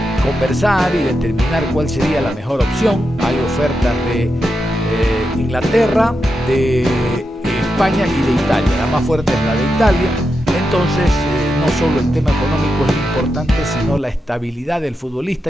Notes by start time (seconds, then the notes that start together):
Already playing: A1 A2 E3 A3 E4 A4
0.17 E1 E2 B2 E3 B3 E4 G#4, kick, closed hi-hat
0.47 E1 E2 B2 E3 B3 E4 G#4, closed hi-hat
0.78 D2 E2 B2 D3 E3 A3 B3 D4 E4 G#4, snare, closed hi-hat, tambourine
1.09 E1 E2 B2, closed hi-hat
1.38 E1 E2 B2 E3 B3 E4 G#4, kick, closed hi-hat
1.69 E1 E2 B2, closed hi-hat
1.99 G1 E2 G2 B2 D3 E3 G3 B3 E4 G#4, snare, closed hi-hat, tambourine
2.30 E3 B3 E4 G#4, muted distorted electric guitar stroke, muted fingered electric bass stroke, closed hi-hat
2.48 snare
2.60 B1 B2 E3 F#3 B3 E4 G#4, kick, closed hi-hat
2.90 E1 E2 B2 E3 B3 E4 G#4, closed hi-hat
3.19 E1 E2 B2 E3 B3 E4 G#4, snare, closed hi-hat, tambourine
3.53 closed hi-hat
3.82 E1 E2 B2 E3 B3 E4 G#4, kick, closed hi-hat
4.12 E1 E2 B2, closed hi-hat
4.41 A1 A2 E3 A3 E4 A4, snare, closed hi-hat, tambourine
4.73 A3 E4 A4, closed hi-hat
5.03 E1 E2 B2 E3 B3 G#4, kick, closed hi-hat
5.32 E1 E2 B2 E3 B3 E4 G#4, closed hi-hat
5.62 D2 E2 B2 D3 E3 A3 B3 D4 E4 G#4, snare, closed hi-hat, tambourine
5.92 E1 E2 B2, closed hi-hat
6.23 E1 E2 B2 E3 B3 E4 G#4, kick, closed hi-hat
6.54 E1 E2 B2, closed hi-hat
6.84 G1 E2 G2 B2 D3 E3 G3 B3 E4 G#4, snare, closed hi-hat, tambourine
7.14 E3 B3 E4 G#4, muted distorted electric guitar stroke, closed hi-hat
7.45 A1 A2 E3 A3 E4 A4, snare
7.62 snare
7.76 A3 E4 A4, snare
7.92 snare
8.05 E1 E2 B2 E3 B3 E4 G#4, snare, tambourine
8.22 snare
8.36 G1 G2 D3 G3, snare
8.52 snare
8.66 E1 E2 B2 E3, kick, crash
8.82 tambourine
8.97 E1 E2 B2, open hi-hat, tambourine
9.26 D2 D3 A3 D4, snare, open hi-hat, tambourine
9.56 open hi-hat, tambourine
9.73 snare
9.87 E1 E2 B2 E3, kick, open hi-hat, tambourine
10.02 tambourine
10.17 E1 E2 B2, open hi-hat, tambourine
10.32 tambourine
10.47 G1 G2 D3 G3, snare, open hi-hat, tambourine
10.77 open hi-hat
10.93 tambourine
11.06 D2 D3 A3 D4, kick, open hi-hat
11.23 tambourine
11.37 open hi-hat, tambourine
11.67 E1 E2 B2 E3, snare, open hi-hat, tambourine
11.97 E1 E2 B2, open hi-hat, tambourine
12.13 snare
12.27 G1 G2 D3 G3, kick, open hi-hat, tambourine
12.44 tambourine
12.58 open hi-hat, tambourine
12.88 A1 A2 E3 A3, snare, open hi-hat, tambourine
13.18 E1 E2 B2, open hi-hat
13.34 tambourine
13.49 A1 A2 E3 A3, kick, open hi-hat
13.65 tambourine
13.80 A1 A2 E3, open hi-hat, tambourine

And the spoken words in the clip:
conversar y determinar cuál sería la mejor opción. Hay ofertas de eh, Inglaterra, de España y de Italia. La más fuerte es la de Italia. Entonces, eh, no solo el tema económico es lo importante, sino la estabilidad del futbolista